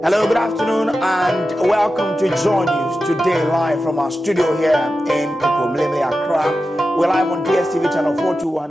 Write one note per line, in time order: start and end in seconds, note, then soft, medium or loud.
0.00 0.18 G#2 soft
0.00 0.19 E3 soft
0.00 0.19 B3 soft
0.00 0.19 D4 medium
0.20 1.24 A2 soft
0.20 1.25 E3 soft
0.20 0.92 C4 soft
0.20 0.57 E4 medium
0.59 0.93 D4 medium
0.94 1.21 C4 medium
1.22 2.28 B2 soft
1.22 1.29 F4 soft
1.27 2.29 E3 soft
1.27 2.29 G#3 soft
1.27 1.63 E4 medium
1.64 1.97 B3 medium
1.98 2.31 D4 medium
2.29 3.31 C3 soft
2.29 3.32 E3 soft
2.29 3.33 A3 soft
2.29 2.66 E4 medium
2.67 3.01 F4 medium
3.01 3.19 G4 medium
3.19 3.35 F4 medium
3.32 4.35 C3 soft
3.32 4.36 E3 soft
3.32 4.36 A3 soft
3.32 4.36 E4 medium
4.36 5.39 A2 medium
4.36 5.40 E3 soft
4.36 5.08 C4 soft
4.36 4.73 E4 medium
4.74 5.08 D4 medium
5.10 5.41 C4 medium
5.40 6.41 F2 medium
5.40 6.42 D3 soft
5.40 5.77 C4 soft
5.40 5.77 F4 medium
5.78 6.11 C4 medium
6.11 6.44 D4 medium
6.42 7.44 G2 medium
6.42 7.45 D3 soft
6.42 7.46 B3 soft
6.42 6.78 G4 medium
6.79 7.13 F4 medium
7.14 7.48 E4 medium
7.45 8.44 G2 medium
7.45 8.44 F3 soft
7.45 8.44 B3 soft
7.45 7.83 G4 medium
7.84 8.18 D4 medium
8.18 8.44 E4 medium